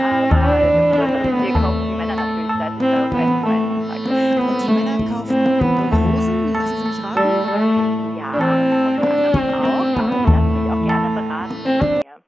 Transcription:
0.00 0.10 A2 medium
0.00 0.71 E3 medium
0.00 1.32 A3 medium
0.00 0.31 C4 medium
0.00 tabla te soft
0.10 2.54 A2 medium
0.31 0.50 C4 loud
0.31 tabla na medium
0.31 tabla ge medium
0.50 0.95 D4 loud
0.62 tabla ge soft
0.71 3.15 E3 medium
0.93 1.26 C4 medium
0.93 tabla te medium
1.09 tabla te medium
1.24 1.48 B3 medium
1.24 tabla ke medium
1.32 1.94 A3 medium
1.40 tabla te medium
1.49 1.58 B3 medium
1.55 2.50 A3 medium
1.55 tabla tin medium
1.55 tabla ge medium
1.94 3.77 A3 medium
2.18 tabla na medium
2.49 tabla na medium
2.54 4.99 A2 medium
2.80 3.10 C4 medium
2.80 tabla te medium
2.97 tabla te medium
3.12 5.61 E3 medium
3.12 3.42 B3 medium
3.12 tabla ke medium
3.28 tabla te medium
3.43 3.73 A3 medium
3.43 tabla tin medium
3.77 4.36 A3 medium
4.06 4.39 C4 medium
4.06 tabla te medium
4.36 6.54 A3 medium
4.36 4.68 B3 medium
4.36 tabla te medium
4.68 4.97 A3 medium
4.68 tabla te medium
4.84 tabla te medium
4.99 7.75 A2 medium
4.99 tabla ke medium
5.15 tabla te soft
5.30 5.61 C4 medium
5.30 tabla te medium
5.46 tabla te medium
5.60 5.93 E3 medium
5.60 5.91 B3 medium
5.60 tabla ke soft
5.77 tabla te medium
5.92 8.37 E3 medium
5.92 6.81 A3 medium
5.92 tabla tin medium
5.92 tabla ge medium
6.54 7.16 A3 medium
6.54 tabla na medium
6.86 tabla na medium
7.16 7.45 G3 medium
7.16 8.98 A3 medium
7.16 tabla na medium
7.47 8.05 A3 medium
7.47 tabla na medium
7.75 10.18 A2 soft
7.75 tabla tin medium
8.33 10.79 E3 medium
8.33 8.42 D4 medium
8.40 9.01 C4 medium
8.40 tabla na medium
8.72 tabla na medium
8.98 9.59 A3 medium
8.98 9.40 D4 loud
9.03 tabla te medium
9.18 tabla te medium
9.34 tabla ke medium
9.40 9.63 C4 loud
9.50 tabla te medium
9.59 11.40 A3 medium
9.63 9.95 C4 medium
9.63 tabla te medium
9.81 tabla te medium
9.94 10.02 B3 medium
9.94 tabla ke medium
10.01 10.09 A3 medium
10.07 10.26 B3 medium
10.12 tabla te medium
10.18 12.02 A2 medium
10.24 11.18 A3 medium
10.24 tabla tin loud
10.24 tabla ge medium
10.79 12.02 E3 medium
10.89 tabla na medium
11.40 12.02 A3 medium
11.51 tabla te medium
11.66 11.82 C4 medium
11.66 tabla te medium
11.80 12.02 D4 medium
11.80 tabla ke medium
11.97 tabla te medium

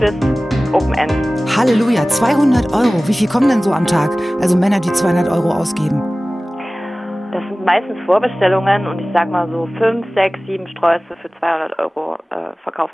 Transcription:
0.00 3.38 C3 medium
0.00 3.38 G3 medium
0.00 3.38 A#3 medium
0.00 3.38 D#4 medium
0.07 closed hi-hat medium
0.21 0.33 C3 loud
0.21 0.80 D#4 medium
0.21 0.80 G4 medium
0.21 0.80 C5 medium
0.21 kick medium
0.21 closed hi-hat medium
0.36 closed hi-hat soft
0.51 0.62 C2 loud
0.51 snare loud
0.51 closed hi-hat medium
0.65 closed hi-hat medium
0.80 0.91 C2 loud
0.80 closed hi-hat medium
0.94 closed hi-hat medium
1.09 1.68 D#4 medium
1.09 1.68 G4 medium
1.09 1.68 C5 medium
1.09 kick loud
1.09 closed hi-hat medium
1.23 closed hi-hat medium
1.38 closed hi-hat medium
1.53 closed hi-hat soft
1.67 snare loud
1.67 closed hi-hat medium
1.82 closed hi-hat medium
1.96 2.06 D#4 medium
1.96 2.06 G4 medium
1.96 2.06 D5 medium
1.96 closed hi-hat medium
2.11 2.89 D#4 medium
2.11 2.89 G4 medium
2.11 2.89 C5 medium
2.11 closed hi-hat soft
2.26 closed hi-hat medium
2.40 closed hi-hat medium
2.55 kick medium
2.55 closed hi-hat medium
2.69 closed hi-hat soft
2.84 snare loud
2.84 closed hi-hat medium
2.98 closed hi-hat medium
3.13 closed hi-hat medium
3.27 closed hi-hat soft
3.42 8.04 F3 medium
3.42 8.04 G#3 medium
3.42 8.04 C4 medium
3.42 3.71 F4 medium
3.42 3.71 G#4 medium
3.42 3.71 C5 medium
3.86 4.54 F4 medium
3.86 4.54 G#4 medium
3.86 4.54 C5 medium
4.88 5.46 F4 medium
4.88 5.46 G#4 medium
4.88 5.46 C5 medium
8.08 11.17 C3 medium
8.08 11.17 G3 medium
8.08 11.17 A#3 medium
8.08 11.17 D#4 medium

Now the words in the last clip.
bis Open End. Halleluja, 200 Euro. Wie viel kommen denn so am Tag? Also Männer, die 200 Euro ausgeben. Das sind meistens Vorbestellungen und ich sag mal so fünf, sechs, sieben Sträuße für 200 Euro äh, verkaufe